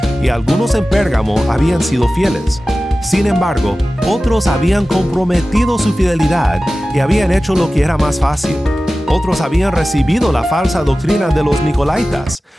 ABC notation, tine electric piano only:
X:1
M:4/4
L:1/8
Q:1/4=136
K:Ebmix
V:1 name="Tine electric piano"
[DFAd] z [DFAe] z [DFAd] z [DFAd] [B,EGB]- | [B,EGB] z [B,EGB] z [B,EGB] z [B,EGB] z | [CFAc] z [CFAc] z [CFAc] z [CFAB] z | [CEAc] z [CEAc] z [CEAc] z [CEAc] z |
[DFAd] z [DFAd] z [DFAd] z [DFAd] [EGBe]- | [EGBe] z [EGBe] z [EGBe] z [EGBc] z | [FAcf] z [FAcf] z [FAcf] z [FAcf] z |]
V:2 name="Tine electric piano" clef=bass
D,3 z4 E,- | E,2 z6 | z8 | A,,3 z4 z |
D,3 z4 E,- | E,2 z6 | z8 |]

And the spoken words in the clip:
y algunos en Pérgamo habían sido fieles. Sin embargo, otros habían comprometido su fidelidad y habían hecho lo que era más fácil. Otros habían recibido la falsa doctrina de los Nicolaitas,